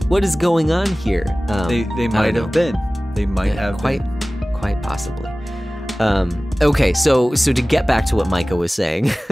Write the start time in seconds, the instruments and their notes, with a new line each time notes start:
Already playing: ambient pad A#3
0.01 808-style bass C2, ambient pad C3 G3 D#4, kick, closed hi-hat
0.23 synth pluck G5
0.43 closed hi-hat
0.64 808-style bass C2
0.85 snare, closed hi-hat
1.06 808-style bass C2, synth pluck F5, kick
1.27 808-style bass C2, synth pluck G5, kick, closed hi-hat
1.48 synth pluck G#5, closed hi-hat
1.53 closed hi-hat
1.59 closed hi-hat
1.64 closed hi-hat
1.69 closed hi-hat
1.90 synth pluck A#5
2.11 closed hi-hat
2.53 snare, closed hi-hat
2.74 808-style bass C2, synth pluck G5, kick
2.95 closed hi-hat
3.16 808-style bass C2, kick, closed hi-hat
3.37 808-style bass A#1, ambient pad C#3 G#3 F4, kick, closed hi-hat
3.58 synth pluck F5
3.79 closed hi-hat
4.00 808-style bass A#1
4.21 snare, closed hi-hat
4.42 808-style bass A#1, synth pluck D#5, kick
4.63 808-style bass A#1, synth pluck F5, kick, closed hi-hat
4.84 synth pluck G5, closed hi-hat
4.89 closed hi-hat
4.94 closed hi-hat
5.00 closed hi-hat
5.05 closed hi-hat
5.25 synth pluck F5
5.47 closed hi-hat
5.89 snare, closed hi-hat
6.10 808-style bass A#1, kick
6.31 closed hi-hat
6.52 808-style bass A#1, kick, closed hi-hat
6.57 closed hi-hat
6.62 closed hi-hat
6.67 closed hi-hat
6.73 808-style bass C#2, ambient pad F3 C4 D#4, kick, closed hi-hat
6.94 synth pluck G5
7.15 closed hi-hat
7.36 808-style bass C#2
7.57 snare, closed hi-hat
7.77 808-style bass C#2, synth pluck F5, kick
7.99 808-style bass C#2, synth pluck G5, kick, closed hi-hat
8.19 synth pluck G#5, closed hi-hat
8.25 closed hi-hat
8.30 closed hi-hat
8.35 closed hi-hat
8.41 closed hi-hat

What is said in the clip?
What is going on here? Um, They they might have been. They might Yeah, have quite been. quite possibly. Um, okay, so so to get back to what Micah was saying,